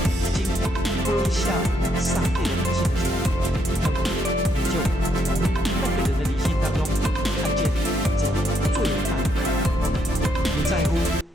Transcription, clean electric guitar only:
\new Staff \with { instrumentName = "Clean electric guitar" } { \time 4/4 \key f \major \tempo 4 = 150 a'8 r4 a'8 r8 c''8 r4 | a'8 r4 a'8 r8 c''8 r4 | c''8 r4 c''8 r8 d''8 r4 | a'8 r4 a'8 r8 f'8 r4 |
c''8 r4 c''8 r8 d''8 r4 | d''8 r4 d''8 r8 e''8 r4 | c''8 r4 c''8 r8 d''8 r4 | }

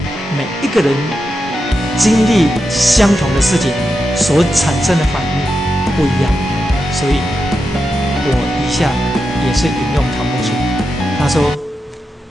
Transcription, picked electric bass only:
\new Staff \with { instrumentName = "Picked electric bass" } { \clef bass \time 4/4 \tempo 4 = 145 r1 | b,,8 b,,8 b,,8 b,,8 b,,8 b,,8 a,,8 d,,8 | b,,4 a,,8 b,,8 fis,,8 fis,,8 fis,,4 | fis,,8 fis,,8 fis,,8 fis,,8 fis,,8 fis,,8 eis,,8 a,,8 |
fis,,4 eis,8 fis,,8 cis,,8 cis,8 cis,4 | b,,8 b,,8 b,,8 b,,8 b,,8 b,,8 a,,8 d,8 | b,,4 a,8 b,,8 fis,,8 fis,8 eis,,4 | }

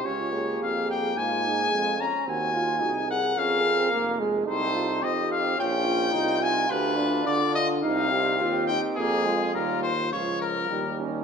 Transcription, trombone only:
\new Staff \with { instrumentName = "Trombone" } { \time 4/4 \key des \lydian \tempo 4 = 107 des'8 bes2~ bes8 aes8 des'8 | c'8 f'8 ees'8 r8 des'8 c'8 bes8 aes8 | ees'4 c'4 des'4 ees'8 f'8~ | f'2 ees'8 c'4. |
bes8 aes8 g8 r8 f4 g4 | }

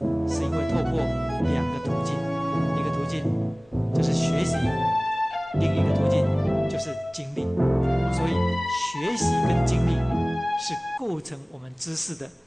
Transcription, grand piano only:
\new Staff \with { instrumentName = "Grand piano" } { \clef bass \time 4/4 \key a \major \tempo 4 = 131 <e, cis e gis b e'>4. <b,, b, cis gis b e'>4. <e, cis e gis b e'>8 r8 | <a,, a, cis a b e'>4. <e,, e, cis a b e'>4. <a,, a, cis a b e'>8 r8 | \key a \minor <a,, a, c a b e'>8 <e,, e, c a b e'>4. <a,, a, c a b e'>8 r4. | <g,, g, e a c' g'>8 <g,, g, e a c' g'>4. <g,, g, e a c' g'>8 r4. |
<f, f a c' a'>8 <c, c f a c' a'>4. <f, f a c' a'>8 r4. | <e, e gis b gis'>8 <b,, b, e gis b gis'>4. <e, e gis b gis'>8 r4. | }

